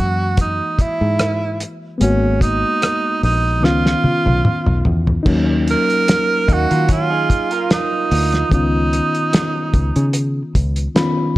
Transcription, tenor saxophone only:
0, 0, Header, 1, 2, 480
1, 0, Start_track
1, 0, Tempo, 814111
1, 1182, Time_signature, 4, 2, 24, 8
1, 6706, End_track
2, 0, Start_track
2, 0, Title_t, "Tenor saxophone"
2, 0, Program_c, 0, 66
2, 0, Note_on_c, 0, 66, 101
2, 235, Note_off_c, 0, 66, 0
2, 244, Note_on_c, 0, 63, 87
2, 479, Note_on_c, 0, 64, 82
2, 488, Note_off_c, 0, 63, 0
2, 950, Note_off_c, 0, 64, 0
2, 1189, Note_on_c, 0, 61, 72
2, 1408, Note_off_c, 0, 61, 0
2, 1428, Note_on_c, 0, 63, 92
2, 1881, Note_off_c, 0, 63, 0
2, 1909, Note_on_c, 0, 63, 90
2, 2145, Note_on_c, 0, 65, 87
2, 2154, Note_off_c, 0, 63, 0
2, 2863, Note_off_c, 0, 65, 0
2, 3364, Note_on_c, 0, 70, 110
2, 3849, Note_on_c, 0, 66, 96
2, 3858, Note_off_c, 0, 70, 0
2, 4075, Note_off_c, 0, 66, 0
2, 4080, Note_on_c, 0, 65, 89
2, 4527, Note_off_c, 0, 65, 0
2, 4555, Note_on_c, 0, 63, 80
2, 5004, Note_off_c, 0, 63, 0
2, 5033, Note_on_c, 0, 63, 90
2, 5964, Note_off_c, 0, 63, 0
2, 6706, End_track
0, 0, End_of_file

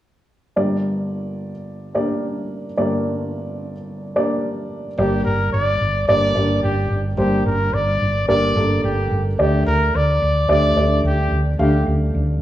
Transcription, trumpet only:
0, 0, Header, 1, 2, 480
1, 0, Start_track
1, 0, Key_signature, -2, "minor"
1, 0, Tempo, 550964
1, 497, Time_signature, 4, 2, 24, 8
1, 10819, End_track
2, 0, Start_track
2, 0, Title_t, "Trumpet"
2, 0, Program_c, 0, 56
2, 4345, Note_on_c, 0, 67, 75
2, 4566, Note_off_c, 0, 67, 0
2, 4572, Note_on_c, 0, 70, 81
2, 4799, Note_off_c, 0, 70, 0
2, 4816, Note_on_c, 0, 74, 87
2, 5264, Note_off_c, 0, 74, 0
2, 5298, Note_on_c, 0, 74, 96
2, 5746, Note_off_c, 0, 74, 0
2, 5773, Note_on_c, 0, 67, 73
2, 6111, Note_off_c, 0, 67, 0
2, 6259, Note_on_c, 0, 67, 67
2, 6483, Note_off_c, 0, 67, 0
2, 6504, Note_on_c, 0, 70, 75
2, 6741, Note_on_c, 0, 74, 86
2, 6754, Note_off_c, 0, 70, 0
2, 7215, Note_off_c, 0, 74, 0
2, 7220, Note_on_c, 0, 74, 98
2, 7667, Note_off_c, 0, 74, 0
2, 7707, Note_on_c, 0, 67, 73
2, 8039, Note_off_c, 0, 67, 0
2, 8186, Note_on_c, 0, 67, 72
2, 8407, Note_off_c, 0, 67, 0
2, 8421, Note_on_c, 0, 70, 78
2, 8676, Note_on_c, 0, 74, 86
2, 8689, Note_off_c, 0, 70, 0
2, 9149, Note_off_c, 0, 74, 0
2, 9156, Note_on_c, 0, 74, 91
2, 9595, Note_off_c, 0, 74, 0
2, 9642, Note_on_c, 0, 67, 74
2, 9967, Note_off_c, 0, 67, 0
2, 10119, Note_on_c, 0, 67, 57
2, 10334, Note_off_c, 0, 67, 0
2, 10819, End_track
0, 0, End_of_file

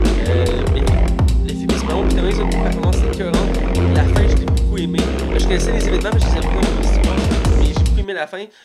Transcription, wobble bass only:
0, 0, Header, 1, 2, 480
1, 0, Start_track
1, 0, Key_signature, -4, "minor"
1, 0, Tempo, 410959
1, 1020, Time_signature, 4, 2, 24, 8
1, 9405, End_track
2, 0, Start_track
2, 0, Title_t, "Wobble bass"
2, 0, Program_c, 0, 39
2, 0, Note_on_c, 0, 32, 99
2, 282, Note_off_c, 0, 32, 0
2, 301, Note_on_c, 0, 41, 99
2, 523, Note_off_c, 0, 41, 0
2, 540, Note_on_c, 0, 27, 96
2, 1002, Note_off_c, 0, 27, 0
2, 1020, Note_on_c, 0, 29, 99
2, 1242, Note_off_c, 0, 29, 0
2, 1979, Note_on_c, 0, 36, 94
2, 2329, Note_off_c, 0, 36, 0
2, 2349, Note_on_c, 0, 32, 97
2, 2442, Note_off_c, 0, 32, 0
2, 2459, Note_on_c, 0, 29, 100
2, 3162, Note_off_c, 0, 29, 0
2, 3420, Note_on_c, 0, 36, 97
2, 3642, Note_off_c, 0, 36, 0
2, 3899, Note_on_c, 0, 29, 98
2, 4362, Note_off_c, 0, 29, 0
2, 4380, Note_on_c, 0, 41, 97
2, 4842, Note_off_c, 0, 41, 0
2, 4859, Note_on_c, 0, 29, 97
2, 5082, Note_off_c, 0, 29, 0
2, 5820, Note_on_c, 0, 36, 99
2, 6169, Note_off_c, 0, 36, 0
2, 6189, Note_on_c, 0, 32, 93
2, 6282, Note_off_c, 0, 32, 0
2, 6299, Note_on_c, 0, 29, 100
2, 7002, Note_off_c, 0, 29, 0
2, 7258, Note_on_c, 0, 36, 97
2, 7481, Note_off_c, 0, 36, 0
2, 7499, Note_on_c, 0, 29, 100
2, 7722, Note_off_c, 0, 29, 0
2, 7739, Note_on_c, 0, 29, 93
2, 7962, Note_off_c, 0, 29, 0
2, 7978, Note_on_c, 0, 31, 100
2, 8201, Note_off_c, 0, 31, 0
2, 8219, Note_on_c, 0, 36, 101
2, 8682, Note_off_c, 0, 36, 0
2, 8699, Note_on_c, 0, 29, 99
2, 8922, Note_off_c, 0, 29, 0
2, 9405, End_track
0, 0, End_of_file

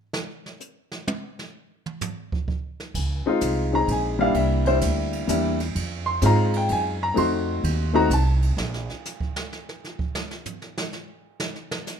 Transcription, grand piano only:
0, 0, Header, 1, 2, 480
1, 0, Start_track
1, 0, Tempo, 469484
1, 134, Time_signature, 3, 2, 24, 8
1, 12261, End_track
2, 0, Start_track
2, 0, Title_t, "Grand piano"
2, 0, Program_c, 0, 0
2, 3333, Note_on_c, 0, 56, 74
2, 3333, Note_on_c, 0, 60, 70
2, 3342, Note_on_c, 0, 63, 72
2, 3355, Note_on_c, 0, 65, 90
2, 3777, Note_off_c, 0, 56, 0
2, 3777, Note_off_c, 0, 60, 0
2, 3782, Note_off_c, 0, 63, 0
2, 3788, Note_off_c, 0, 65, 0
2, 3802, Note_on_c, 0, 56, 58
2, 3814, Note_on_c, 0, 60, 56
2, 3816, Note_on_c, 0, 63, 53
2, 3825, Note_on_c, 0, 68, 67
2, 3834, Note_on_c, 0, 82, 97
2, 3974, Note_off_c, 0, 82, 0
2, 4002, Note_on_c, 0, 80, 80
2, 4252, Note_off_c, 0, 56, 0
2, 4258, Note_off_c, 0, 60, 0
2, 4259, Note_off_c, 0, 63, 0
2, 4263, Note_off_c, 0, 68, 0
2, 4281, Note_on_c, 0, 55, 87
2, 4286, Note_on_c, 0, 58, 65
2, 4296, Note_off_c, 0, 80, 0
2, 4297, Note_on_c, 0, 62, 70
2, 4301, Note_on_c, 0, 77, 101
2, 4303, Note_on_c, 0, 64, 85
2, 4447, Note_off_c, 0, 77, 0
2, 4456, Note_on_c, 0, 76, 74
2, 4740, Note_off_c, 0, 55, 0
2, 4742, Note_off_c, 0, 58, 0
2, 4756, Note_off_c, 0, 62, 0
2, 4756, Note_on_c, 0, 55, 68
2, 4757, Note_on_c, 0, 58, 56
2, 4759, Note_off_c, 0, 64, 0
2, 4762, Note_off_c, 0, 76, 0
2, 4771, Note_on_c, 0, 62, 66
2, 4774, Note_on_c, 0, 64, 77
2, 4775, Note_on_c, 0, 72, 91
2, 4867, Note_off_c, 0, 72, 0
2, 5368, Note_off_c, 0, 55, 0
2, 5368, Note_off_c, 0, 58, 0
2, 5375, Note_off_c, 0, 62, 0
2, 5377, Note_off_c, 0, 64, 0
2, 5392, Note_on_c, 0, 55, 71
2, 5397, Note_on_c, 0, 58, 62
2, 5409, Note_on_c, 0, 62, 64
2, 5417, Note_on_c, 0, 64, 80
2, 5688, Note_off_c, 0, 55, 0
2, 5690, Note_off_c, 0, 58, 0
2, 5696, Note_off_c, 0, 62, 0
2, 5700, Note_off_c, 0, 64, 0
2, 6196, Note_on_c, 0, 84, 105
2, 6355, Note_off_c, 0, 84, 0
2, 6358, Note_on_c, 0, 56, 77
2, 6364, Note_on_c, 0, 60, 70
2, 6368, Note_on_c, 0, 63, 65
2, 6380, Note_on_c, 0, 65, 85
2, 6399, Note_on_c, 0, 82, 94
2, 6695, Note_off_c, 0, 82, 0
2, 6715, Note_on_c, 0, 79, 101
2, 6855, Note_off_c, 0, 79, 0
2, 6869, Note_on_c, 0, 80, 90
2, 7100, Note_off_c, 0, 56, 0
2, 7102, Note_off_c, 0, 60, 0
2, 7105, Note_off_c, 0, 63, 0
2, 7110, Note_off_c, 0, 65, 0
2, 7170, Note_off_c, 0, 80, 0
2, 7187, Note_on_c, 0, 82, 101
2, 7302, Note_on_c, 0, 57, 69
2, 7315, Note_on_c, 0, 60, 60
2, 7317, Note_on_c, 0, 63, 56
2, 7328, Note_on_c, 0, 66, 74
2, 7332, Note_off_c, 0, 82, 0
2, 7341, Note_on_c, 0, 84, 102
2, 8052, Note_off_c, 0, 57, 0
2, 8059, Note_off_c, 0, 60, 0
2, 8060, Note_off_c, 0, 63, 0
2, 8065, Note_off_c, 0, 66, 0
2, 8095, Note_off_c, 0, 84, 0
2, 8112, Note_on_c, 0, 57, 82
2, 8122, Note_on_c, 0, 60, 73
2, 8124, Note_on_c, 0, 63, 76
2, 8128, Note_on_c, 0, 66, 89
2, 8133, Note_on_c, 0, 82, 106
2, 8264, Note_off_c, 0, 57, 0
2, 8268, Note_off_c, 0, 60, 0
2, 8269, Note_off_c, 0, 63, 0
2, 8272, Note_off_c, 0, 66, 0
2, 8285, Note_off_c, 0, 82, 0
2, 8315, Note_on_c, 0, 81, 90
2, 8500, Note_off_c, 0, 81, 0
2, 12261, End_track
0, 0, End_of_file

